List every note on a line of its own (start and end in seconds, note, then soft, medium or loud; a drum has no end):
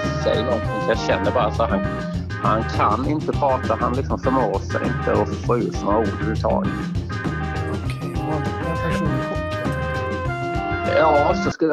0.00 0.30 D#2 medium
0.00 0.21 C#3 medium
0.00 0.41 G#3 medium
0.00 0.41 C4 medium
0.00 0.19 D#4 medium
0.00 0.41 D#4 medium
0.00 0.41 F4 loud
0.00 0.21 D#5 loud
0.00 snare medium
0.00 closed hi-hat medium
0.05 muted clean electric guitar stroke soft
0.05 high conga loud
0.05 low conga medium
0.20 0.33 G#3 soft
0.20 0.34 C4 medium
0.20 0.66 D#4 medium
0.20 0.34 G4 medium
0.20 0.68 D#5 loud
0.20 snare soft
0.20 shekere soft
0.33 0.60 F2 loud
0.33 0.50 D#3 medium
0.33 0.53 D#3 medium
0.33 0.53 G#3 medium
0.33 0.53 C4 medium
0.33 0.53 G4 loud
0.33 closed hi-hat medium
0.33 shekere loud
0.50 snare medium
0.50 closed hi-hat soft
0.63 0.80 C3 medium
0.63 0.94 C4 medium
0.63 muted clean electric guitar stroke soft
0.63 kick medium
0.63 open hi-hat medium
0.63 low conga medium
0.63 shekere soft
0.67 0.95 C5 loud
0.80 0.92 F3 medium
0.80 muted clean electric guitar stroke medium
0.80 high conga medium
0.80 shekere medium
0.93 1.11 D#3 medium
0.93 1.13 D#3 medium
0.93 1.13 G#3 medium
0.93 1.43 A#3 medium
0.93 1.13 C4 medium
0.93 1.13 G4 loud
0.93 kick loud
0.93 closed hi-hat medium
0.93 shekere medium
0.97 1.44 A#4 loud
1.10 1.36 F2 medium
1.10 1.42 G#3 medium
1.10 1.42 C4 medium
1.10 1.42 D#4 medium
1.10 1.43 G4 medium
1.10 kick medium
1.10 snare soft
1.24 muted clean electric guitar stroke soft
1.24 snare medium
1.24 closed hi-hat medium
1.24 high conga loud
1.24 shekere medium
1.39 1.67 D#2 medium
1.39 1.56 D#3 medium
1.39 1.55 G#3 medium
1.39 1.54 G#3 medium
1.39 1.54 C4 soft
1.39 1.54 G4 medium
1.39 high conga medium
1.39 shekere soft
1.43 1.55 G#4 medium
1.54 2.12 D#4 medium
1.54 muted clean electric guitar stroke medium
1.54 closed hi-hat medium
1.54 shekere medium
1.58 2.12 D#5 medium
1.69 1.87 G3 medium
1.69 muted clean electric guitar stroke soft
1.69 kick medium
1.69 closed hi-hat soft
1.69 high conga medium
1.83 1.98 C2 loud
1.83 2.00 D#3 medium
1.83 2.04 G#3 medium
1.83 2.00 G#3 medium
1.83 2.04 C4 medium
1.83 2.00 C4 medium
1.83 2.04 D#4 medium
1.83 2.04 G4 medium
1.83 1.99 G4 medium
1.83 kick medium
1.83 open hi-hat medium
1.83 high conga medium
1.83 low conga medium
1.83 shekere soft
1.99 2.16 F3 medium
1.99 muted clean electric guitar stroke soft
1.99 muted fingered electric bass stroke soft
1.99 closed hi-hat soft
1.99 shekere medium
2.14 2.28 F2 medium
2.14 kick medium
2.14 closed hi-hat medium
2.14 high conga medium
2.14 low conga medium
2.14 shekere medium
2.30 2.81 G#3 loud
2.30 2.81 C4 medium
2.30 2.81 D#4 medium
2.30 2.82 G4 loud
2.30 muted clean electric guitar stroke medium
2.30 shekere medium
2.43 2.72 D#2 medium
2.43 2.61 C3 medium
2.43 muted clean electric guitar stroke soft
2.43 snare medium
2.43 closed hi-hat medium
2.43 high conga loud
2.59 2.72 G#3 soft
2.59 2.72 C4 soft
2.59 2.73 G4 medium
2.59 snare soft
2.59 shekere soft
2.73 3.02 F2 loud
2.73 2.91 D#3 medium
2.73 2.92 D#3 medium
2.73 2.92 G#3 loud
2.73 2.93 C4 loud
2.73 2.93 G4 loud
2.73 closed hi-hat medium
2.73 shekere loud
2.90 snare medium
2.90 closed hi-hat soft
3.03 3.21 C3 medium
3.03 muted clean electric guitar stroke soft
3.03 kick medium
3.03 snare soft
3.03 closed hi-hat medium
3.03 low conga medium
3.03 shekere soft
3.19 3.33 F3 loud
3.19 muted clean electric guitar stroke medium
3.19 snare soft
3.19 closed hi-hat soft
3.19 high conga medium
3.19 shekere medium
3.33 3.51 C3 medium
3.33 3.53 G#3 loud
3.33 3.53 C4 loud
3.33 3.53 G4 loud
3.33 muted clean electric guitar stroke loud
3.33 kick loud
3.33 closed hi-hat medium
3.33 shekere medium
3.49 3.77 F2 medium
3.49 3.82 G#3 medium
3.49 3.82 C4 medium
3.49 3.82 D#4 medium
3.49 3.82 G4 medium
3.49 snare soft
3.49 closed hi-hat soft
3.63 muted clean electric guitar stroke soft
3.63 snare medium
3.63 closed hi-hat medium
3.63 high conga loud
3.63 shekere medium
3.80 4.07 D#2 medium
3.80 3.97 D#3 medium
3.80 3.93 G#3 soft
3.80 3.93 C4 medium
3.80 3.93 G4 medium
3.80 snare soft
3.80 high conga medium
3.80 shekere soft
3.94 muted clean electric guitar stroke medium
3.94 closed hi-hat medium
3.94 shekere medium
4.10 muted clean electric guitar stroke soft
4.10 kick medium
4.10 closed hi-hat soft
4.10 high conga medium
4.23 4.38 C2 loud
4.23 4.40 D#3 medium
4.23 4.44 G#3 medium
4.23 4.38 G#3 medium
4.23 4.44 C4 medium
4.23 4.38 C4 medium
4.23 4.44 D#4 medium
4.23 4.44 G4 loud
4.23 4.38 G4 medium
4.23 kick medium
4.23 open hi-hat medium
4.23 high conga medium
4.23 low conga loud
4.23 shekere soft
4.39 4.57 D#3 medium
4.39 muted clean electric guitar stroke medium
4.39 muted fingered electric bass stroke soft
4.39 closed hi-hat soft
4.39 shekere medium
4.54 4.68 F2 loud
4.54 kick medium
4.54 closed hi-hat medium
4.54 low conga medium
4.54 shekere medium
4.69 5.21 G#3 loud
4.69 5.21 C4 medium
4.69 5.22 D#4 medium
4.69 5.22 G4 loud
4.69 muted clean electric guitar stroke medium
4.69 snare soft
4.69 closed hi-hat soft
4.69 shekere medium
4.84 5.11 D#2 medium
4.84 5.01 C#3 medium
4.84 muted clean electric guitar stroke soft
4.84 snare medium
4.84 closed hi-hat medium
4.84 high conga loud
4.84 low conga medium
4.99 5.14 G#3 medium
4.99 5.14 C4 soft
4.99 5.14 G4 medium
4.99 snare soft
4.99 shekere soft
5.14 5.41 F2 loud
5.14 5.31 D#3 medium
5.14 5.33 D#3 medium
5.14 5.33 G#3 medium
5.14 5.33 C4 loud
5.14 5.33 G4 medium
5.14 closed hi-hat medium
5.14 shekere loud
5.31 snare medium
5.31 closed hi-hat soft
5.43 5.61 C3 medium
5.43 muted clean electric guitar stroke soft
5.43 kick medium
5.43 open hi-hat medium
5.43 low conga medium
5.43 shekere soft
5.59 5.72 F3 loud
5.59 muted clean electric guitar stroke medium
5.59 high conga medium
5.59 shekere medium
5.74 5.91 D#3 medium
5.74 5.93 D#3 medium
5.74 5.93 G#3 medium
5.74 5.93 C4 loud
5.74 5.93 G4 loud
5.74 kick medium
5.74 snare soft
5.74 closed hi-hat medium
5.74 shekere medium
5.90 6.17 F2 medium
5.90 6.22 G#3 medium
5.90 6.23 C4 medium
5.90 6.23 D#4 medium
5.90 6.23 G4 loud
5.90 kick medium
6.04 muted clean electric guitar stroke soft
6.04 snare medium
6.04 closed hi-hat medium
6.04 high conga medium
6.04 shekere medium
6.20 6.47 D#2 medium
6.20 6.38 D#3 medium
6.20 6.33 G#3 soft
6.20 6.33 C4 soft
6.20 6.34 G4 medium
6.20 snare soft
6.20 shekere soft
6.34 muted clean electric guitar stroke soft
6.34 closed hi-hat medium
6.34 shekere loud
6.50 6.68 G3 medium
6.50 muted clean electric guitar stroke medium
6.50 kick medium
6.50 closed hi-hat soft
6.64 6.79 C2 loud
6.64 6.80 D#3 medium
6.64 6.84 G#3 loud
6.64 6.80 G#3 medium
6.64 6.85 C4 medium
6.64 6.80 C4 medium
6.64 6.84 D#4 medium
6.64 6.79 G4 medium
6.64 6.85 G4 loud
6.64 kick medium
6.64 open hi-hat medium
6.64 high conga medium
6.64 low conga loud
6.64 shekere soft
6.80 6.98 F3 medium
6.80 muted clean electric guitar stroke medium
6.80 muted fingered electric bass stroke soft
6.80 snare soft
6.80 closed hi-hat soft
6.80 shekere medium
6.95 7.09 F2 medium
6.95 kick medium
6.95 snare soft
6.95 closed hi-hat medium
6.95 high conga medium
6.95 low conga medium
6.95 shekere medium
7.09 7.61 G#3 loud
7.09 7.61 C4 medium
7.09 7.62 D#4 medium
7.09 7.62 G4 loud
7.09 muted clean electric guitar stroke medium
7.09 snare soft
7.09 shekere loud
7.24 7.52 D#2 loud
7.24 7.42 D#3 medium
7.24 muted clean electric guitar stroke soft
7.24 snare medium
7.24 closed hi-hat medium
7.24 high conga loud
7.24 low conga medium
7.40 7.53 G#3 medium
7.40 7.54 C4 soft
7.40 7.54 G4 medium
7.40 snare soft
7.40 shekere soft
7.54 7.82 F2 loud
7.54 7.73 D#3 loud
7.54 7.72 D#3 medium
7.54 7.73 G#3 medium
7.54 7.74 C4 loud
7.54 7.74 G4 loud
7.54 7.70 G#5 medium
7.54 closed hi-hat medium
7.54 shekere loud
7.72 7.85 F5 medium
7.72 snare medium
7.72 closed hi-hat soft
7.84 8.01 C3 medium
7.84 8.13 D#5 medium
7.84 muted clean electric guitar stroke medium
7.84 kick medium
7.84 snare soft
7.84 closed hi-hat medium
7.84 low conga medium
7.84 shekere soft
8.01 8.14 F3 medium
8.01 muted clean electric guitar stroke medium
8.01 closed hi-hat soft
8.01 high conga medium
8.01 shekere medium
8.14 8.32 C3 medium
8.14 8.34 D#3 medium
8.14 8.61 G#3 medium
8.14 8.34 C4 loud
8.14 8.34 G4 medium
8.14 8.64 G#4 medium
8.14 muted clean electric guitar stroke medium
8.14 kick loud
8.14 closed hi-hat medium
8.14 shekere medium
8.30 8.58 F2 medium
8.30 8.63 G#3 medium
8.30 8.63 C4 medium
8.30 8.63 D#4 medium
8.30 8.63 G5 medium
8.30 snare soft
8.30 closed hi-hat soft
8.44 muted clean electric guitar stroke soft
8.44 snare medium
8.44 closed hi-hat medium
8.44 high conga loud
8.44 shekere medium
8.60 8.88 D#2 medium
8.60 8.78 D#3 medium
8.60 8.75 G#3 soft
8.60 9.03 C4 medium
8.60 8.75 C4 soft
8.60 8.76 G4 soft
8.60 9.06 C5 loud
8.60 snare soft
8.60 high conga medium
8.60 shekere soft
8.75 muted clean electric guitar stroke soft
8.75 closed hi-hat medium
8.75 shekere medium
8.90 9.08 G3 medium
8.90 muted clean electric guitar stroke soft
8.90 kick medium
8.90 closed hi-hat soft
9.04 9.19 C2 medium
9.04 9.21 D#3 medium
9.04 9.25 G#3 medium
9.04 9.20 G#3 medium
9.04 9.25 C4 medium
9.04 9.20 C4 medium
9.04 9.66 D#4 loud
9.04 9.25 D#4 medium
9.04 9.26 G4 medium
9.04 9.19 G4 medium
9.04 kick medium
9.04 open hi-hat medium
9.04 high conga loud
9.04 low conga loud
9.04 shekere soft
9.08 9.67 D#5 loud
9.20 9.38 D#3 medium
9.20 muted clean electric guitar stroke soft
9.20 muted fingered electric bass stroke soft
9.20 snare soft
9.20 closed hi-hat soft
9.20 shekere medium
9.35 9.49 F2 medium
9.35 kick medium
9.35 closed hi-hat medium
9.35 high conga medium
9.35 shekere medium
9.51 10.03 G#3 medium
9.51 10.03 C4 medium
9.51 10.03 D#4 medium
9.51 10.03 G4 medium
9.51 muted clean electric guitar stroke soft
9.51 snare soft
9.51 closed hi-hat soft
9.51 shekere medium
9.65 9.92 D#2 medium
9.65 9.83 C#3 medium
9.65 10.25 C4 medium
9.65 10.26 C5 loud
9.65 muted clean electric guitar stroke soft
9.65 snare medium
9.65 closed hi-hat medium
9.65 high conga loud
9.65 low conga medium
9.81 9.94 G#3 soft
9.81 9.94 C4 soft
9.81 9.94 G4 soft
9.81 snare soft
9.81 shekere soft
9.94 10.23 F2 loud
9.94 10.12 D#3 medium
9.94 10.14 D#3 medium
9.94 10.14 G#3 medium
9.94 10.14 C4 loud
9.94 10.14 G4 medium
9.94 closed hi-hat medium
9.94 shekere loud
10.10 snare medium
10.10 closed hi-hat soft
10.25 10.42 C3 medium
10.25 11.52 F4 loud
10.25 11.52 F5 loud
10.25 muted clean electric guitar stroke soft
10.25 kick medium
10.25 open hi-hat medium
10.25 low conga medium
10.25 shekere soft
10.41 10.54 F3 medium
10.41 muted clean electric guitar stroke soft
10.41 high conga medium
10.41 shekere medium
10.54 10.71 D#3 medium
10.54 10.74 D#3 medium
10.54 10.74 G#3 medium
10.54 10.75 C4 medium
10.54 10.75 G4 loud
10.54 kick loud
10.54 closed hi-hat medium
10.54 shekere medium
10.71 10.98 F2 medium
10.71 11.04 G#3 medium
10.71 11.04 C4 medium
10.71 11.04 D#4 medium
10.71 11.04 G4 medium
10.71 kick medium
10.84 muted clean electric guitar stroke soft
10.84 snare medium
10.84 closed hi-hat soft
10.84 high conga loud
10.84 shekere medium
11.00 11.29 D#2 medium
11.00 11.18 D#3 medium
11.00 11.15 G#3 soft
11.00 11.15 C4 medium
11.00 11.15 G4 medium
11.00 shekere soft
11.15 muted clean electric guitar stroke soft
11.15 closed hi-hat medium
11.15 shekere medium
11.30 11.48 G3 medium
11.30 muted clean electric guitar stroke soft
11.30 kick medium
11.30 closed hi-hat soft
11.30 high conga medium
11.44 11.52 C2 loud
11.44 11.52 D#3 medium
11.44 11.52 G#3 loud
11.44 11.52 G#3 medium
11.44 11.52 C4 loud
11.44 11.52 C4 medium
11.44 11.52 D#4 loud
11.44 11.52 G4 loud
11.44 kick medium
11.44 open hi-hat medium
11.44 high conga medium
11.44 low conga medium
11.44 shekere soft